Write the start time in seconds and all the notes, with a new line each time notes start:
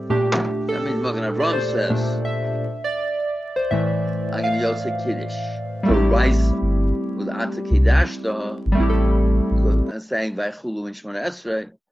Already playing: A2 G3 C4 G4
0.10 A#2 A3 D4 G4
0.68 A4
1.40 D5
1.53 C5
1.90 A#2 A3 D4
2.25 E5
2.84 D5
3.56 C5
3.71 A2 E3 A3 E5
4.44 F5
5.83 G3 A3
5.88 A1 C4 E4
5.94 G4
6.61 G1
7.71 C2
8.66 G#1
8.72 G3 A3
8.78 A1 C4 E4
8.83 G4
8.90 A4
9.51 A1